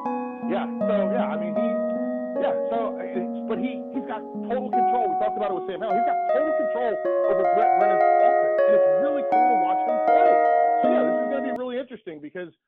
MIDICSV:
0, 0, Header, 1, 2, 480
1, 0, Start_track
1, 0, Tempo, 764331
1, 24, Time_signature, 3, 2, 24, 8
1, 984, Tempo, 791557
1, 3384, Tempo, 762389
1, 7186, End_track
2, 0, Start_track
2, 0, Title_t, "Handbells"
2, 0, Program_c, 0, 14
2, 32, Note_on_c, 0, 59, 49
2, 35, Note_on_c, 0, 80, 85
2, 36, Note_on_c, 0, 71, 38
2, 219, Note_off_c, 0, 59, 0
2, 267, Note_on_c, 0, 58, 49
2, 457, Note_off_c, 0, 58, 0
2, 489, Note_off_c, 0, 80, 0
2, 508, Note_on_c, 0, 55, 53
2, 509, Note_on_c, 0, 75, 82
2, 698, Note_off_c, 0, 55, 0
2, 745, Note_on_c, 0, 56, 48
2, 937, Note_off_c, 0, 56, 0
2, 968, Note_off_c, 0, 75, 0
2, 981, Note_on_c, 0, 75, 74
2, 982, Note_on_c, 0, 58, 54
2, 1172, Note_off_c, 0, 58, 0
2, 1220, Note_on_c, 0, 59, 49
2, 1413, Note_off_c, 0, 59, 0
2, 1441, Note_off_c, 0, 75, 0
2, 1444, Note_off_c, 0, 71, 0
2, 1461, Note_on_c, 0, 70, 31
2, 1463, Note_on_c, 0, 61, 43
2, 1465, Note_on_c, 0, 73, 58
2, 1656, Note_off_c, 0, 61, 0
2, 1703, Note_on_c, 0, 59, 45
2, 1897, Note_off_c, 0, 59, 0
2, 1945, Note_on_c, 0, 58, 48
2, 2139, Note_off_c, 0, 58, 0
2, 2192, Note_on_c, 0, 59, 50
2, 2384, Note_off_c, 0, 59, 0
2, 2405, Note_off_c, 0, 70, 0
2, 2427, Note_on_c, 0, 61, 49
2, 2429, Note_on_c, 0, 68, 33
2, 2622, Note_off_c, 0, 61, 0
2, 2649, Note_off_c, 0, 73, 0
2, 2670, Note_on_c, 0, 56, 38
2, 2863, Note_off_c, 0, 56, 0
2, 2887, Note_off_c, 0, 68, 0
2, 2902, Note_on_c, 0, 78, 87
2, 2907, Note_on_c, 0, 66, 51
2, 3369, Note_off_c, 0, 66, 0
2, 3377, Note_on_c, 0, 66, 47
2, 3598, Note_off_c, 0, 78, 0
2, 3623, Note_on_c, 0, 77, 90
2, 3857, Note_off_c, 0, 77, 0
2, 3867, Note_on_c, 0, 75, 94
2, 4328, Note_off_c, 0, 75, 0
2, 4342, Note_on_c, 0, 65, 66
2, 4344, Note_off_c, 0, 66, 0
2, 4346, Note_on_c, 0, 73, 83
2, 4465, Note_on_c, 0, 75, 79
2, 4467, Note_off_c, 0, 73, 0
2, 4587, Note_off_c, 0, 75, 0
2, 4593, Note_on_c, 0, 77, 84
2, 4703, Note_on_c, 0, 78, 92
2, 4711, Note_off_c, 0, 77, 0
2, 4822, Note_on_c, 0, 75, 105
2, 4825, Note_on_c, 0, 68, 56
2, 4827, Note_off_c, 0, 78, 0
2, 4946, Note_on_c, 0, 77, 110
2, 4947, Note_off_c, 0, 75, 0
2, 5068, Note_off_c, 0, 77, 0
2, 5068, Note_on_c, 0, 75, 95
2, 5298, Note_off_c, 0, 75, 0
2, 5310, Note_on_c, 0, 73, 110
2, 5752, Note_off_c, 0, 65, 0
2, 5762, Note_off_c, 0, 73, 0
2, 5775, Note_on_c, 0, 63, 66
2, 5775, Note_on_c, 0, 78, 115
2, 5777, Note_off_c, 0, 68, 0
2, 6117, Note_off_c, 0, 78, 0
2, 6130, Note_on_c, 0, 75, 88
2, 6243, Note_off_c, 0, 63, 0
2, 6249, Note_on_c, 0, 77, 113
2, 6250, Note_off_c, 0, 75, 0
2, 6250, Note_on_c, 0, 63, 54
2, 6253, Note_on_c, 0, 70, 57
2, 6363, Note_on_c, 0, 75, 94
2, 6370, Note_off_c, 0, 77, 0
2, 6487, Note_off_c, 0, 75, 0
2, 6487, Note_on_c, 0, 77, 98
2, 6707, Note_off_c, 0, 63, 0
2, 6708, Note_off_c, 0, 70, 0
2, 6721, Note_off_c, 0, 77, 0
2, 6728, Note_on_c, 0, 59, 67
2, 6729, Note_on_c, 0, 63, 48
2, 6730, Note_on_c, 0, 68, 45
2, 6734, Note_on_c, 0, 75, 88
2, 7186, Note_off_c, 0, 59, 0
2, 7186, Note_off_c, 0, 63, 0
2, 7186, Note_off_c, 0, 68, 0
2, 7186, Note_off_c, 0, 75, 0
2, 7186, End_track
0, 0, End_of_file